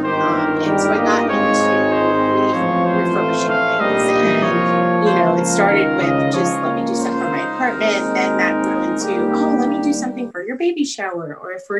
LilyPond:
<<
  \new Staff \with { instrumentName = "Trumpet" } { \time 4/4 \key ees \mixolydian \tempo 4 = 94 c''8 bes'4 ees''8 des''4 c''4 | des''8 c''4 f''8 ees''4 des''4 | c''8 bes'4 ees''8 des''8 r8 c''4 | bes'2. r4 | }
  \new Staff \with { instrumentName = "Trumpet" } { \time 4/4 \key ees \mixolydian g'4 g'4 f'8 ees'4. | f'4 f'8 des'8 ees'4 f'4 | f'2 f'8 r8 f'8 ees'8 | ees'2 g'4. r8 | }
  \new Staff \with { instrumentName = "French horn" } { \time 4/4 \key ees \mixolydian ees'2 c'2~ | c'4 c'4 bes8 bes4. | bes4 ees'4 des'4. r8 | c'2 bes4. r8 | }
  \new Staff \with { instrumentName = "Trombone" } { \clef bass \time 4/4 \key ees \mixolydian ees4 g8 bes8 aes2 | f4 a4 g4 f4~ | f4 ees8 des8 f8 bes4 r8 | aes2 g4. r8 | }
  \new Staff \with { instrumentName = "Tuba" } { \clef bass \time 4/4 \key ees \mixolydian g,,2 aes,,2 | a,,2 bes,,4 c,4 | des,2.~ des,8 r8 | ees,2 ees,4. r8 | }
>>